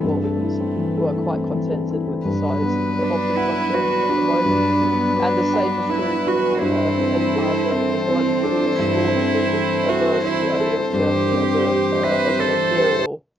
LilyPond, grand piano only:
\new Staff \with { instrumentName = "Grand piano" } { \time 3/4 \key g \major \tempo 4 = 83 <g, c'>16 a'16 e'16 c'16 e16 a'16 e'16 c'16 e16 a'16 e'16 c'16 | g,8 b8 b'8 fis''8 b'8 fis'8 | g,8 b8 b'8 fis''8 b'8 fis'8 | g,8 c'8 a'8 e''8 c''8 a'8 |
g,8 c'8 a'8 e''8 c''8 a'8 | g,8 c'8 g'8 e''8 c''8 g'8 | }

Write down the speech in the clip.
Balkans who are quite contented with the size of the of Germany at the moment. And the same is true for um, empire building as well. He was always staunchly averse to the idea of Germany as a uh, as an imperial